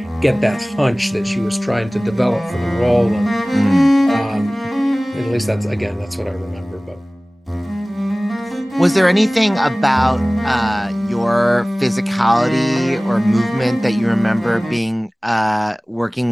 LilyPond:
\new Staff \with { instrumentName = "Cello" } { \clef bass \time 3/4 \key f \minor \tempo 4 = 73 e,16 aes16 bes16 aes16 g4~ g16 aes16 g16 e16 | <f, f>8 g16 aes16 bes16 c'16 des'8 bes16 aes16 bes16 des'16 | c'8 aes,8 f,4. r8 | f,16 aes16 g16 aes16 bes16 c'16 des'16 bes16 c'8 bes16 aes16 |
e,16 aes16 bes16 aes16 g2 | ees8 f16 g16 aes16 bes16 c'16 aes16 g8 f16 ees16 | }